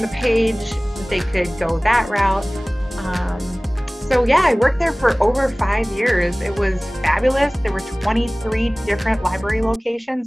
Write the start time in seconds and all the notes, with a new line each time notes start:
Already playing: F3 A#3 C#4 D#4 G#4 D#5 F5 G5 C6
0.11 G#1, closed hi-hat, muted conga, high conga, shaker
0.22 F3 A#3 C#4 D#4 C5, snare, clap, closed hi-hat, tambourine, shaker
0.36 closed hi-hat
0.47 open hi-hat, muted conga, high conga, shaker
0.60 closed hi-hat, tambourine, low conga, shaker
0.71 F1 D#4 G#4 D#5, kick, closed hi-hat, crash, tambourine, shaker
0.84 high conga, low conga
0.95 G#3 C4 D#4 F4 C5, open hi-hat, tambourine, shaker
1.09 F1 A#4, closed hi-hat, muted conga, shaker
1.20 kick, snare, clap, closed hi-hat, tambourine, high conga, shaker
1.33 G#3 C4 D#4 F4 F5, closed hi-hat
1.44 open hi-hat, tambourine, muted conga, shaker
1.58 closed hi-hat, high conga, shaker
1.69 F1 G#3 C4 D#4 F4 C5, kick, closed hi-hat, tambourine, shaker
1.82 D#1 F4, closed hi-hat
1.93 D#1, snare, open hi-hat, tambourine, muted conga, shaker
2.07 closed hi-hat, high conga, shaker
2.17 G#3 C4 D#4 F4 C5, kick, snare, clap, closed hi-hat, open hi-hat, shaker
2.30 snare, closed hi-hat, muted conga
2.42 A#1, open hi-hat, tambourine, high conga, shaker
2.55 G#3 C4 D#4 F4 C5, closed hi-hat, shaker
2.67 F1 C5 G5, kick, closed hi-hat, tambourine, shaker
2.80 snare, muted conga, high conga, low conga
2.90 G#3 C4 D#4 F4 C5, open hi-hat, tambourine, shaker
3.04 F1 C5, shaker
3.15 kick, snare, clap, closed hi-hat, tambourine, muted conga, high conga, shaker
3.28 G#3 C4 D#4 F4 F5, snare, closed hi-hat
3.40 snare, open hi-hat, tambourine, shaker
3.53 snare, high conga, shaker
3.64 G#3 C4 D#4 F4 C5, kick, closed hi-hat, tambourine, muted conga, shaker
3.77 G#4, snare, clap, closed hi-hat, low conga
3.89 open hi-hat, tambourine, shaker
4.01 F1, closed hi-hat, muted conga, high conga, shaker
4.12 G#3 C4 D#4 F4 C5, kick, snare, clap, closed hi-hat, tambourine, shaker
4.26 closed hi-hat
4.36 F1, open hi-hat, tambourine, high conga, shaker
4.50 G#3 C4 D#4 F4 C5, closed hi-hat, muted conga, shaker
4.62 G1 F4 A#4 F5 A#5, kick, closed hi-hat, tambourine, shaker
4.74 high conga, low conga
4.83 G3 A#3 C#4 F4 A#4, open hi-hat, tambourine, muted conga, shaker
4.99 G1 C5, closed hi-hat, shaker
5.10 kick, snare, clap, closed hi-hat, tambourine, high conga, shaker
5.23 G3 A#3 C#4 F4 C#5, closed hi-hat
5.35 open hi-hat, tambourine, muted conga, shaker
5.48 G5, high conga, shaker
5.59 G1 G3 A#3 C#4 F4 A#4, kick, closed hi-hat, tambourine, shaker
5.72 F1 G4, closed hi-hat, muted conga
5.83 F1, snare, open hi-hat, tambourine, shaker
5.97 closed hi-hat, high conga, shaker
6.08 G3 A#3 C#4 F4 A#4, kick, snare, clap, closed hi-hat, open hi-hat, shaker
6.21 snare, closed hi-hat, muted conga
6.32 C2, open hi-hat, tambourine, high conga, shaker
6.45 G3 A#3 C#4 F4 A#4, closed hi-hat, shaker
6.56 G1 C#5, kick, closed hi-hat, tambourine, muted conga, shaker
6.70 snare, high conga, low conga
6.81 G3 A#3 C#4 F4 A#4, open hi-hat, tambourine, shaker
6.94 G1 C5, shaker
7.05 kick, snare, clap, closed hi-hat, tambourine, muted conga, high conga, shaker
7.18 G3 A#3 C#4 F4 C#5, snare, closed hi-hat
7.30 snare, open hi-hat, tambourine, shaker
7.42 snare, closed hi-hat, muted conga, high conga, shaker
7.54 G3 A#3 C#4 F4 A#4, kick, closed hi-hat, tambourine, shaker
7.67 G4, snare, clap, closed hi-hat, low conga
7.79 open hi-hat, tambourine, shaker
7.92 A#1, closed hi-hat, muted conga, high conga, shaker
8.03 G3 A#3 C#4 F4 A#4, kick, snare, clap, closed hi-hat, tambourine, shaker
8.16 closed hi-hat
8.27 open hi-hat, tambourine, muted conga, high conga, shaker
8.40 G3 A#3 C#4 F4 A#4, closed hi-hat, shaker
8.52 C2 C4 C5 D#5 G5 C6, kick, closed hi-hat, tambourine, shaker
8.65 high conga, low conga
8.76 G3 A#3 C4 D#4 A#4, open hi-hat, tambourine, shaker
8.89 C2 C5, closed hi-hat, muted conga, shaker
9.00 kick, snare, clap, closed hi-hat, tambourine, high conga, shaker
9.13 G3 A#3 C4 D#4 D#5, closed hi-hat
9.25 open hi-hat, tambourine, muted conga, shaker
9.38 closed hi-hat, high conga, shaker
9.49 C2 G3 A#3 C4 D#4 A#4, kick, closed hi-hat, tambourine, shaker
9.63 A#1 G4 D#5, closed hi-hat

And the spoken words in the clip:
the page, they could go that route. Um, so yeah, I worked there for over five years. It was fabulous. There were 23 different library locations.